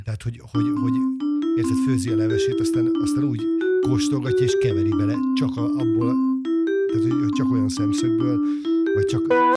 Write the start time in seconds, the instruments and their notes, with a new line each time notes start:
0.55 vibraphone D4
0.77 vibraphone C4
1.20 vibraphone D4
1.42 vibraphone E4
1.64 vibraphone C4
2.08 vibraphone E4
2.30 vibraphone G4
2.52 vibraphone E4
2.74 vibraphone E4
2.95 vibraphone D4
3.39 vibraphone E4
3.61 vibraphone F#4
3.83 vibraphone D4
4.26 vibraphone F#4
4.48 vibraphone G4
4.70 vibraphone E4
4.92 vibraphone D4
5.14 vibraphone C4
5.58 vibraphone D4
5.80 vibraphone E4
6.01 vibraphone C4
6.45 vibraphone E4
6.67 vibraphone G4
6.89 vibraphone E4
7.11 vibraphone D4
7.33 vibraphone C4
7.77 vibraphone D4
7.98 vibraphone E4
8.20 vibraphone D4
8.65 vibraphone E4
8.86 vibraphone G4
9.09 vibraphone E4
9.30 vibraphone E4, analog synth lead B4
9.52 analog synth lead C5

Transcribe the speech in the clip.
Tehát, hogy, hogy, hogy érted, főzi a levesét, aztán, aztán úgy kóstolgatja és keveri bele, csak a, abból, tehát hogy, hogy csak olyan szemszögből, vagy csak,